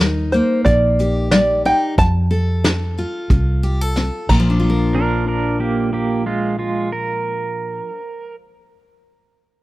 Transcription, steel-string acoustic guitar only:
Already playing: D#4
0.00 G3
0.34 A#3
0.67 A#2
1.00 G4
1.33 G3
1.65 D#4
1.98 F3
2.31 A4
2.64 C4
2.99 F4
3.30 C3
3.63 G4
3.81 A4
3.97 C4
4.29 A#2
4.40 F3
4.50 D4
4.60 F4
4.70 A#4

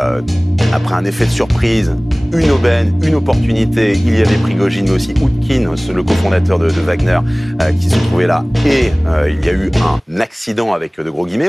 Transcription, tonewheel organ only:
Already playing: G#3 A#3 D4 F4
1.50 A3 B3 D#4 F#4
1.81 G#3 A#3 D4 F4
5.14 G#3 A#3 D4 F4
8.81 G3 C#4 D#4 A#4

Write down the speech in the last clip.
après un effet de surprise, une aubaine, une opportunité. Il y avait Prigogine, mais aussi Outkin, le cofondateur de, Wagner, euh, qui se trouvait là. Et euh, il y a eu un accident avec de gros guillemets.